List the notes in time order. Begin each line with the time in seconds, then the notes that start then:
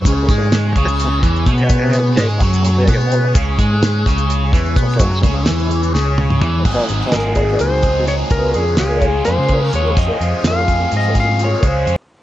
Already playing: G#3
0.05 C#2 C#3 G#4 C#5, kick, closed hi-hat, maracas
0.29 G#2 G#3, kick, closed hi-hat
0.52 snare, closed hi-hat
0.76 C#2 C#3, kick, closed hi-hat
0.88 maracas
1.00 closed hi-hat
1.23 E2 E3, kick, closed hi-hat
1.36 maracas
1.46 B2 B3, kick, closed hi-hat, maracas
1.58 maracas
1.69 kick, closed hi-hat, maracas
1.93 closed hi-hat
2.17 G#2 G#3, snare, closed hi-hat
2.40 F#2 F#3, kick, closed hi-hat
2.53 maracas
2.65 closed hi-hat
2.88 B2 B3, kick, closed hi-hat
3.01 maracas
3.12 closed hi-hat, maracas
3.35 C#2 C#3, kick, closed hi-hat, maracas
3.58 G#2 G#3, kick, closed hi-hat
3.83 snare, closed hi-hat
4.06 C#2 C#3, kick, snare, closed hi-hat
4.18 maracas
4.30 closed hi-hat
4.53 E2 E3, kick, snare, closed hi-hat
4.66 maracas
4.76 B2 B3, kick, closed hi-hat, maracas
4.89 maracas
4.99 F#2 F#3, kick, closed hi-hat, maracas
5.13 maracas
5.23 C#2 C#3, kick, closed hi-hat
5.46 E2 E3, snare, closed hi-hat
5.59 maracas
5.71 closed hi-hat
5.83 maracas
5.94 C#2 C#3, snare, maracas
6.18 high tom
6.30 mid tom
6.42 E2 E3, mid tom, maracas
6.64 G#1 G#2 D#3 F#3 C4 D#4 F#4 G#4 D#5 G#5, kick, crash
6.88 G#1 F#3 C4 D#4 G#4, closed hi-hat
7.12 G#1 F#3 C4 D#4 G#4 A#4, snare, closed hi-hat
7.35 G#4, kick, closed hi-hat
7.59 C#2 C5, closed hi-hat
7.83 F#3 C4 D#4 G#4, kick, closed hi-hat
8.06 G#2 D#3 F#3 C4 D#4 G#4 C#5, snare, closed hi-hat
8.30 C#2 C#3 G#3 C#4 F4 G#4 A#4 F5 C6, kick, closed hi-hat
8.54 F2 C#4 F4 G#4, closed hi-hat
8.77 C#2 G#3 C#4 F4 G#4, snare, closed hi-hat
8.81 G#4
9.02 kick, closed hi-hat
9.25 F2 C5, snare, closed hi-hat
9.39 C#3
9.49 F4 G#4, kick, closed hi-hat
9.54 C#4
9.73 D#2 C#3 G#3 C#4 F4 G#4 C#5, closed hi-hat
9.95 F2 F3 C4 G#4 D#5 C6, kick, closed hi-hat
9.99 F4 G#4
10.20 F2 C4 F4 G#4, closed hi-hat
10.44 F2 F3 C4 F4 G#4 F5, snare, closed hi-hat
10.68 kick, closed hi-hat
10.92 G#2, closed hi-hat
10.97 D#5
11.14 F4 G#4, kick, closed hi-hat
11.19 C4 F5
11.39 F3 C4 F4 G#4, closed hi-hat
11.44 C#5
11.63 C#2 C#3 G#3 C#4 F4 G#4, kick, closed hi-hat
11.67 C5
11.86 F2 C#4 F4 G#4, closed hi-hat